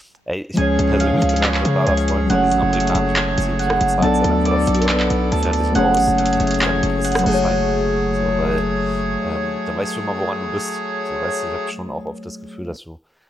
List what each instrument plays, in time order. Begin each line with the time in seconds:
0.53 808-style bass C#2, synth keys F3 G#3 C#4, accordion F3 C#4 G#4 C#5, harp G#5, closed hi-hat
0.59 synth keys G#4 C#5
0.79 808-style bass C#2, closed hi-hat
1.00 harp F5, closed hi-hat
1.11 808-style bass F3
1.22 808-style bass C#2, closed hi-hat
1.29 closed hi-hat
1.36 closed hi-hat
1.43 harp C#4, clap, closed hi-hat
1.54 clap
1.65 808-style bass C#3, closed hi-hat
1.87 808-style bass C#2, harp G#5, closed hi-hat
1.97 closed hi-hat
2.08 closed hi-hat
2.26 808-style bass F#1, synth keys F#3 A3 C#4, accordion F#3 A3 C#5, harp F#5, closed hi-hat
2.32 synth keys G#4 C#5
2.51 808-style bass A1, closed hi-hat
2.62 808-style bass F#1
2.73 harp A3, closed hi-hat
2.80 closed hi-hat
2.87 closed hi-hat
2.94 808-style bass F#1, closed hi-hat
3.16 harp G#5, clap, closed hi-hat
3.38 808-style bass F#1, closed hi-hat
3.59 harp F#5, closed hi-hat
3.70 cross-stick
3.81 808-style bass F#1, closed hi-hat
3.99 808-style bass B1, synth keys F#3 B3 D4, accordion B3 A4 D5, harp A5, closed hi-hat
4.04 synth keys A4 D5
4.24 808-style bass D2, closed hi-hat
4.45 harp D5, closed hi-hat
4.67 808-style bass B1, closed hi-hat
4.74 closed hi-hat
4.82 closed hi-hat
4.89 harp B3, clap, closed hi-hat
5.00 clap
5.10 808-style bass B1, closed hi-hat
5.32 808-style bass D2, harp A5, closed hi-hat
5.43 closed hi-hat
5.53 closed hi-hat
5.71 808-style bass F#1, synth keys F#3 A3 C#4, accordion A3 G#4 C#5, harp F#5, closed hi-hat
5.77 synth keys G#4 C#5
5.97 808-style bass A1, closed hi-hat
6.08 808-style bass F#1
6.18 harp A3, closed hi-hat
6.26 closed hi-hat
6.33 closed hi-hat
6.40 808-style bass F#1, closed hi-hat
6.47 closed hi-hat
6.51 closed hi-hat
6.54 closed hi-hat
6.61 harp G#5, clap, closed hi-hat
6.83 808-style bass F#1, closed hi-hat
7.05 harp F#5, closed hi-hat
7.12 cross-stick, closed hi-hat
7.19 synth keys F#3, harp A3, closed hi-hat
7.24 808-style bass F#1, accordion F#3 A3 G#4 C#5, synth keys A3, harp F#4, crash
7.29 synth keys G#4, harp G#4
7.34 synth keys C#5